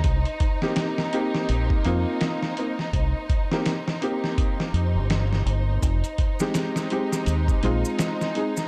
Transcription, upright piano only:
X:1
M:4/4
L:1/16
Q:"Swing 16ths" 1/4=83
K:Cphr
V:1 name="Upright piano"
z3 [B,CEG]3 [B,CEG]4 [B,CEF]4 [B,CEB] z | z3 [B,CEG] z2 [B,CEG]8- [B,CEG]2 | z3 [A,CEG]3 [A,CEG]4 [A,CEF]4 [A,CEA] z |]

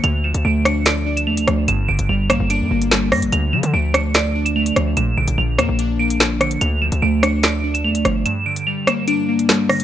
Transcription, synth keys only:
X:1
M:4/4
L:1/8
Q:1/4=146
K:Dm
V:1 name="Synth keys" clef=bass
D, F, A, D d D A, F, | G,, D, G, B, D B, G, D, | D, F, A, D d D A, F, | B,, D, F, B, D B, F, D, |
D, F, A, D d D A, F, | G,, D, G, B, D B, G, D, |]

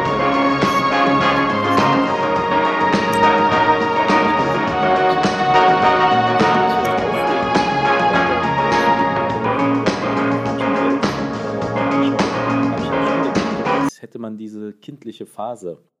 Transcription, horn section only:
X:1
M:4/4
L:1/16
Q:1/4=104
K:Bbm
V:1 name="Horn section"
z6 [F,DA] z [F,DA] [F,DA] z2 [G,EB]3 z | z6 [G,EB] z [G,EB] [G,EB] z2 [G,EB]3 z | z6 [G,EB] z [G,EB] [G,EB] z2 [G,EB]3 z | z6 [F,DA] z [F,DA] [F,DA] z2 [F,DA]3 z |
z16 | z16 |]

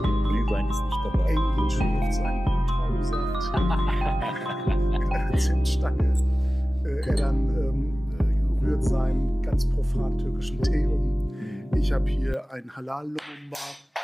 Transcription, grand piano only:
X:1
M:4/4
L:1/8
Q:1/4=136
K:Cm
V:1 name="Grand piano"
[C,A,EG]6- [C,A,EG] [C,A,EG] | [C,A,EF]4- [C,A,EF] [C,A,EF]3 | [C,G,DF]4- [C,G,DF] [C,G,DF]3 | [C,E,DG]8 |
[C,A,EG]6- [C,A,EG] [C,A,EG] | [C,A,EF]4- [C,A,EF] [C,A,EF]3 | [C,G,DF]4- [C,G,DF] [C,G,DF]3 |]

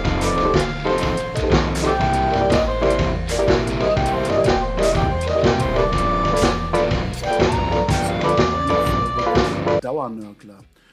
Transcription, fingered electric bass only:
X:1
M:4/4
L:1/8
Q:"Swing" 1/4=123
K:Cmix
V:1 name="Fingered electric bass" clef=bass
F,,, C,, D,,2 A,,,2 _E,,2 | C,, G,, A,,2 E,,2 B,,,2 | C,, G,, A,,2 E,,2 B,,,2 | G,,, D,, E,,2 =B,,,2 F,,,2 |
G,,, D,, E,,2 =B,,,2 D,,2 |]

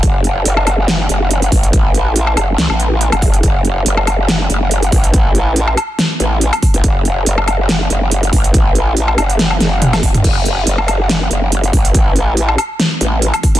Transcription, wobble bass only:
X:1
M:4/4
L:1/16
Q:"Swing 16ths" 1/4=141
K:F#m
V:1 name="Wobble bass" clef=bass
F,,,4 F,,,6 F,,,4 A,,,2- | A,,,6 F,,,2 C,, A,,,4 F,,,3 | F,,,4 F,,,6 F,,,4 A,,,2- | A,,,6 z4 A,,,3 z2 A,,, |
F,,,4 F,,,6 F,,,4 A,,,2- | A,,,6 F,,,4 F,,,4 E,,,2 | F,,,4 F,,,6 F,,,4 A,,,2- | A,,,6 z4 A,,,3 z2 A,,, |]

